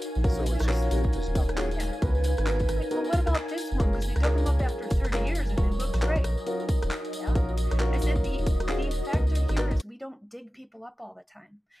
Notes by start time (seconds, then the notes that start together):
Already playing: D#4 A#4 C#5 F5 G#5
0.02 open hi-hat, tambourine
0.15 A#1, tambourine
0.24 C#4 F4 F#4 A#4, kick, closed hi-hat, tambourine
0.37 tambourine
0.46 open hi-hat, tambourine
0.59 A#1 C#5, cross-stick, closed hi-hat, tambourine
0.68 C#4 F4 F#4 A#4, clap, tambourine
0.82 closed hi-hat, tambourine
0.91 A#1 A#4, open hi-hat, tambourine
1.04 kick, tambourine
1.13 D#1, closed hi-hat, tambourine
1.26 D#1, tambourine
1.35 kick, open hi-hat, tambourine
1.49 cross-stick, closed hi-hat, tambourine
1.58 C#4 F4 F#4 G#4, clap, tambourine
1.71 closed hi-hat, tambourine
1.80 open hi-hat, tambourine
1.93 tambourine
2.02 C#2 B3 D#4 F#4 A#4 B4, kick, closed hi-hat, tambourine
2.15 tambourine
2.24 open hi-hat, tambourine
2.37 G#1 B4, cross-stick, closed hi-hat, tambourine
2.46 B3 D#4 F#4 A#4 A#5, clap, tambourine
2.59 kick, closed hi-hat, tambourine
2.69 G#1 A#4, cross-stick, open hi-hat, tambourine
2.82 tambourine
2.91 B3 D#4 F#4 A#4, closed hi-hat, tambourine
3.04 A#4, tambourine
3.13 kick, open hi-hat, tambourine
3.27 C#2, cross-stick, closed hi-hat, tambourine
3.35 clap, tambourine
3.48 closed hi-hat, tambourine
3.58 open hi-hat, tambourine
3.71 F#1, tambourine
3.80 F#3 C#4 F4 G#4 A#4, kick, closed hi-hat, tambourine
3.93 tambourine
4.02 A#4, open hi-hat, tambourine
4.16 C#2 A#4, cross-stick, closed hi-hat, tambourine
4.24 C#4 F4 G#4 A#4, clap, tambourine
4.32 F5
4.38 closed hi-hat, tambourine
4.46 C#2 G#4, open hi-hat, tambourine
4.59 G#5, kick, tambourine
4.68 closed hi-hat, tambourine
4.82 tambourine
4.90 F#1, kick, open hi-hat, tambourine
5.04 cross-stick, closed hi-hat, tambourine
5.13 C#4 F4 G#4 A#4, clap, tambourine
5.27 closed hi-hat, tambourine
5.35 open hi-hat, tambourine
5.49 tambourine
5.57 D#1 C#4 D#4 F4 F#4 A#4 C#5 D#5, kick, closed hi-hat, tambourine
5.71 F#4 C#5, tambourine
5.80 open hi-hat, tambourine
5.93 A#1 C#5, cross-stick, closed hi-hat, tambourine
6.02 C#4 F4 F#4 A#4, clap, tambourine
6.16 kick, closed hi-hat, tambourine
6.24 A#1 A#4, cross-stick, open hi-hat, tambourine
6.38 tambourine
6.47 C#4 F4 F#4 A#4, closed hi-hat, tambourine
6.60 A#4, tambourine
6.69 kick, open hi-hat, tambourine
6.82 D#1, cross-stick, closed hi-hat, tambourine
6.91 clap, tambourine
7.05 closed hi-hat, tambourine
7.13 open hi-hat, tambourine
7.27 A#1, tambourine
7.35 C#4 F4 F#4 A#4, kick, closed hi-hat, tambourine
7.49 tambourine
7.57 open hi-hat, tambourine
7.71 A#1 C#5, cross-stick, closed hi-hat, tambourine
7.80 C#4 F4 F#4 A#4, clap, tambourine
7.94 closed hi-hat, tambourine
8.02 A#1 A#4, open hi-hat, tambourine
8.15 kick, tambourine
8.24 D#1, closed hi-hat, tambourine
8.38 D#1, tambourine
8.46 kick, open hi-hat, tambourine
8.60 cross-stick, closed hi-hat, tambourine
8.69 C#4 F4 F#4 G#4, clap, tambourine
8.82 closed hi-hat, tambourine
8.91 open hi-hat, tambourine
9.05 tambourine
9.13 C#2 B3 D#4 F#4 A#4 D#5, kick, closed hi-hat, tambourine
9.27 A#5, tambourine
9.35 open hi-hat, tambourine
9.44 B4
9.48 G#1 D#5, cross-stick, closed hi-hat, tambourine
9.58 B3 D#4 F#4 A#4, clap, tambourine
9.71 kick, closed hi-hat, tambourine